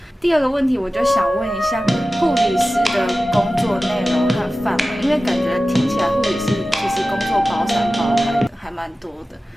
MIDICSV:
0, 0, Header, 1, 6, 480
1, 0, Start_track
1, 0, Tempo, 967742
1, 934, Time_signature, 4, 2, 24, 8
1, 4202, End_track
2, 0, Start_track
2, 0, Title_t, "Soft synth lead"
2, 0, Program_c, 0, 80
2, 459, Note_on_c, 0, 73, 84
2, 680, Note_off_c, 0, 73, 0
2, 698, Note_on_c, 0, 75, 91
2, 938, Note_on_c, 0, 77, 104
2, 946, Note_off_c, 0, 75, 0
2, 1900, Note_on_c, 0, 75, 96
2, 1907, Note_off_c, 0, 77, 0
2, 2377, Note_off_c, 0, 75, 0
2, 2382, Note_on_c, 0, 75, 90
2, 2451, Note_off_c, 0, 75, 0
2, 2620, Note_on_c, 0, 73, 85
2, 2841, Note_off_c, 0, 73, 0
2, 2862, Note_on_c, 0, 73, 89
2, 3102, Note_on_c, 0, 75, 89
2, 3110, Note_off_c, 0, 73, 0
2, 3338, Note_off_c, 0, 75, 0
2, 3342, Note_on_c, 0, 79, 101
2, 3821, Note_on_c, 0, 77, 98
2, 3828, Note_off_c, 0, 79, 0
2, 4202, Note_off_c, 0, 77, 0
2, 4202, End_track
3, 0, Start_track
3, 0, Title_t, "FM electric piano"
3, 0, Program_c, 1, 5
3, 914, Note_on_c, 1, 44, 61
3, 926, Note_on_c, 1, 54, 57
3, 938, Note_on_c, 1, 59, 61
3, 951, Note_on_c, 1, 61, 59
3, 963, Note_on_c, 1, 70, 73
3, 1023, Control_c, 1, 64, 127
3, 2104, Note_off_c, 1, 44, 0
3, 2110, Note_off_c, 1, 54, 0
3, 2117, Note_off_c, 1, 59, 0
3, 2123, Note_off_c, 1, 61, 0
3, 2126, Note_on_c, 1, 44, 46
3, 2129, Note_off_c, 1, 70, 0
3, 2133, Note_on_c, 1, 54, 42
3, 2139, Note_on_c, 1, 59, 43
3, 2145, Note_on_c, 1, 61, 45
3, 2151, Note_on_c, 1, 68, 51
3, 2835, Note_on_c, 1, 46, 63
3, 2848, Note_on_c, 1, 56, 58
3, 2850, Note_off_c, 1, 44, 0
3, 2853, Note_off_c, 1, 54, 0
3, 2854, Note_off_c, 1, 61, 0
3, 2857, Note_off_c, 1, 59, 0
3, 2860, Note_on_c, 1, 61, 60
3, 2861, Control_c, 1, 64, 0
3, 2863, Note_off_c, 1, 68, 0
3, 2872, Note_on_c, 1, 63, 58
3, 2885, Note_on_c, 1, 73, 75
3, 2959, Control_c, 1, 64, 127
3, 4202, Note_off_c, 1, 46, 0
3, 4202, Note_off_c, 1, 56, 0
3, 4202, Note_off_c, 1, 61, 0
3, 4202, Note_off_c, 1, 63, 0
3, 4202, Note_off_c, 1, 73, 0
3, 4202, End_track
4, 0, Start_track
4, 0, Title_t, "Analog synth pad"
4, 0, Program_c, 2, 89
4, 936, Note_on_c, 2, 56, 72
4, 937, Note_on_c, 2, 59, 83
4, 938, Note_on_c, 2, 54, 79
4, 2837, Note_off_c, 2, 54, 0
4, 2837, Note_off_c, 2, 59, 0
4, 2855, Note_on_c, 2, 49, 79
4, 2855, Note_on_c, 2, 58, 89
4, 4202, Note_off_c, 2, 49, 0
4, 4202, Note_off_c, 2, 56, 0
4, 4202, Note_off_c, 2, 58, 0
4, 4202, End_track
5, 0, Start_track
5, 0, Title_t, "808-style bass"
5, 0, Program_c, 3, 38
5, 934, Note_on_c, 3, 32, 102
5, 1634, Note_off_c, 3, 32, 0
5, 1655, Note_on_c, 3, 32, 99
5, 1770, Note_off_c, 3, 32, 0
5, 1774, Note_on_c, 3, 32, 88
5, 2120, Note_off_c, 3, 32, 0
5, 2132, Note_on_c, 3, 32, 99
5, 2833, Note_off_c, 3, 32, 0
5, 2854, Note_on_c, 3, 34, 105
5, 3200, Note_off_c, 3, 34, 0
5, 3214, Note_on_c, 3, 34, 102
5, 3695, Note_on_c, 3, 37, 93
5, 3702, Note_off_c, 3, 34, 0
5, 3809, Note_off_c, 3, 37, 0
5, 4173, Note_on_c, 3, 41, 100
5, 4202, Note_off_c, 3, 41, 0
5, 4202, End_track
6, 0, Start_track
6, 0, Title_t, "Drums"
6, 934, Note_on_c, 9, 36, 109
6, 935, Note_on_c, 9, 42, 74
6, 984, Note_off_c, 9, 36, 0
6, 985, Note_off_c, 9, 42, 0
6, 1054, Note_on_c, 9, 42, 38
6, 1103, Note_off_c, 9, 42, 0
6, 1174, Note_on_c, 9, 42, 71
6, 1224, Note_off_c, 9, 42, 0
6, 1294, Note_on_c, 9, 42, 51
6, 1344, Note_off_c, 9, 42, 0
6, 1415, Note_on_c, 9, 42, 52
6, 1421, Note_on_c, 9, 26, 101
6, 1464, Note_off_c, 9, 42, 0
6, 1471, Note_off_c, 9, 26, 0
6, 1533, Note_on_c, 9, 42, 64
6, 1583, Note_off_c, 9, 42, 0
6, 1653, Note_on_c, 9, 42, 54
6, 1655, Note_on_c, 9, 36, 83
6, 1703, Note_off_c, 9, 42, 0
6, 1705, Note_off_c, 9, 36, 0
6, 1773, Note_on_c, 9, 36, 78
6, 1776, Note_on_c, 9, 42, 44
6, 1823, Note_off_c, 9, 36, 0
6, 1826, Note_off_c, 9, 42, 0
6, 1894, Note_on_c, 9, 42, 71
6, 1943, Note_off_c, 9, 42, 0
6, 2015, Note_on_c, 9, 42, 53
6, 2065, Note_off_c, 9, 42, 0
6, 2132, Note_on_c, 9, 36, 94
6, 2133, Note_on_c, 9, 42, 58
6, 2182, Note_off_c, 9, 36, 0
6, 2182, Note_off_c, 9, 42, 0
6, 2375, Note_on_c, 9, 42, 63
6, 2378, Note_on_c, 9, 26, 104
6, 2425, Note_off_c, 9, 42, 0
6, 2428, Note_off_c, 9, 26, 0
6, 2492, Note_on_c, 9, 42, 48
6, 2542, Note_off_c, 9, 42, 0
6, 2616, Note_on_c, 9, 42, 58
6, 2666, Note_off_c, 9, 42, 0
6, 2854, Note_on_c, 9, 36, 107
6, 2854, Note_on_c, 9, 42, 76
6, 2904, Note_off_c, 9, 36, 0
6, 2904, Note_off_c, 9, 42, 0
6, 2972, Note_on_c, 9, 42, 38
6, 3022, Note_off_c, 9, 42, 0
6, 3093, Note_on_c, 9, 42, 77
6, 3143, Note_off_c, 9, 42, 0
6, 3213, Note_on_c, 9, 42, 50
6, 3214, Note_on_c, 9, 36, 80
6, 3263, Note_off_c, 9, 36, 0
6, 3263, Note_off_c, 9, 42, 0
6, 3334, Note_on_c, 9, 42, 53
6, 3340, Note_on_c, 9, 26, 103
6, 3384, Note_off_c, 9, 42, 0
6, 3390, Note_off_c, 9, 26, 0
6, 3454, Note_on_c, 9, 42, 61
6, 3504, Note_off_c, 9, 42, 0
6, 3575, Note_on_c, 9, 42, 53
6, 3624, Note_off_c, 9, 42, 0
6, 3698, Note_on_c, 9, 42, 44
6, 3748, Note_off_c, 9, 42, 0
6, 3816, Note_on_c, 9, 42, 71
6, 3865, Note_off_c, 9, 42, 0
6, 3938, Note_on_c, 9, 42, 52
6, 3987, Note_off_c, 9, 42, 0
6, 4055, Note_on_c, 9, 42, 59
6, 4104, Note_off_c, 9, 42, 0
6, 4173, Note_on_c, 9, 36, 80
6, 4202, Note_off_c, 9, 36, 0
6, 4202, End_track
0, 0, End_of_file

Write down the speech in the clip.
第二个问题，我就想问一下护理师的工作内容和范围，因为感觉听起来护理师其实工作包山包海的，还蛮多的。